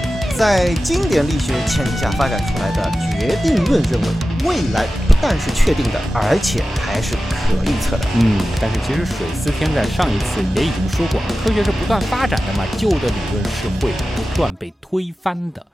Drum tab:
CC |x-x-x-x-x-x-x-x-|x-x-x-x-x-x-x-x-|x-x-x-x-x-x-----|x-x-x-x-x-x-x-x-|
SD |----o-------o---|----o-------o---|----o-------o---|----o-------o---|
FT |----------------|----------------|--------------o-|----------------|
BD |o-oo--ooo-oo--oo|o-oo--ooo-oo--oo|o-oo--ooo-oo----|o-------o-o---o-|

CC |x-x-x-x-x-x-x-x-|x-x-x-x-x-x-x-x-|x-x-x-x-x-x-x-x-|x-x-x-x-x-x-x-x-|
SD |----o-------o---|----o-------o---|----o-------o---|----o-------o---|
FT |----------------|----------------|----------------|----------------|
BD |o-------o-o---o-|o-------o-o---o-|o-------o-o---o-|o-------o-o---o-|

CC |x-x-x-x-x-x-x-x-|x-x-x-x-x-x-x-x-|
SD |----o-------o---|----o-------o---|
FT |----------------|----------------|
BD |o-------o-o---o-|o-------o-o---o-|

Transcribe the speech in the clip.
在经典力学前提下发展出来的决定论认为，未来不但是确定的，而且还是可预测的。嗯，但是其实水司天在上一次也已经说过啊，科学是不断发展的嘛，旧的理论是会不断被推翻的。